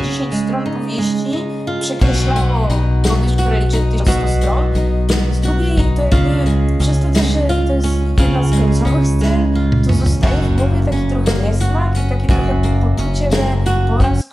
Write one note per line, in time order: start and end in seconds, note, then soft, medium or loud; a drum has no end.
0.00 2.01 C#3 medium
0.00 0.65 D#4 medium
0.32 0.97 G#3 medium
0.66 1.33 D#4 medium
0.98 2.08 G#3 medium
1.33 2.70 D#4 medium
1.67 2.01 F4 medium
2.01 2.66 B1 medium
2.01 4.06 B2 medium
2.01 3.37 F#4 medium
2.01 kick loud
2.01 crash medium
2.36 3.04 B3 medium
2.36 closed hi-hat soft
2.69 4.03 B1 medium
2.69 3.72 D#4 medium
2.69 closed hi-hat soft
3.04 4.42 B3 medium
3.04 snare loud
3.04 closed hi-hat medium
3.38 4.07 F#4 medium
3.38 closed hi-hat medium
3.72 4.76 D#4 medium
3.72 closed hi-hat medium
4.06 4.72 B1 medium
4.06 6.11 B2 medium
4.06 5.44 F#4 medium
4.06 kick loud
4.06 closed hi-hat medium
4.41 5.08 B3 medium
4.41 closed hi-hat soft
4.75 6.08 B1 loud
4.75 5.78 D#4 medium
4.75 closed hi-hat soft
5.09 6.19 B3 medium
5.09 snare loud
5.09 closed hi-hat medium
5.43 6.12 F#4 medium
5.43 closed hi-hat medium
5.77 6.20 D#4 medium
5.77 kick medium
5.77 closed hi-hat soft
6.12 6.77 C#2 medium
6.12 8.17 C#3 medium
6.12 7.48 F4 medium
6.12 kick loud
6.12 closed hi-hat medium
6.46 7.14 G#3 medium
6.46 closed hi-hat soft
6.80 8.14 C#2 loud
6.80 7.83 C#4 medium
6.80 closed hi-hat soft
7.15 8.50 G#3 medium
7.15 snare loud
7.15 closed hi-hat medium
7.49 8.17 F4 medium
7.49 closed hi-hat medium
7.84 8.85 C#4 medium
7.84 closed hi-hat soft
8.18 8.82 C#2 medium
8.18 10.24 C#3 medium
8.18 9.54 F4 medium
8.18 kick loud
8.18 closed hi-hat medium
8.52 9.20 G#3 medium
8.52 closed hi-hat soft
8.85 10.19 C#2 medium
8.85 9.89 C#4 medium
8.85 closed hi-hat soft
9.21 10.30 G#3 medium
9.21 snare medium
9.55 10.23 F4 medium
9.72 mid tom medium
9.89 10.92 C#4 medium
9.89 mid tom medium
10.06 floor tom medium
10.23 10.88 F#1 loud
10.23 12.29 F#2 medium
10.23 11.60 F#4 medium
10.23 kick loud
10.23 splash medium
10.58 11.25 A#3 medium
10.58 closed hi-hat soft
10.91 12.24 F#1 medium
10.91 11.95 C#4 medium
10.91 closed hi-hat soft
11.26 12.63 A#3 medium
11.26 snare loud
11.26 closed hi-hat medium
11.60 12.29 F#4 medium
11.60 closed hi-hat medium
11.95 12.98 C#4 medium
11.95 closed hi-hat soft
12.29 12.93 F#1 medium
12.29 14.22 F#2 medium
12.29 13.65 F#4 medium
12.29 kick loud
12.29 closed hi-hat medium
12.63 13.31 A#3 medium
12.63 closed hi-hat soft
12.97 14.22 F#1 loud
12.97 13.99 C#4 medium
12.97 closed hi-hat soft
13.31 14.22 A#3 medium
13.31 snare loud
13.31 closed hi-hat medium
13.66 14.22 F#4 medium
13.66 closed hi-hat medium
14.00 14.22 C#4 medium
14.00 kick medium
14.00 closed hi-hat soft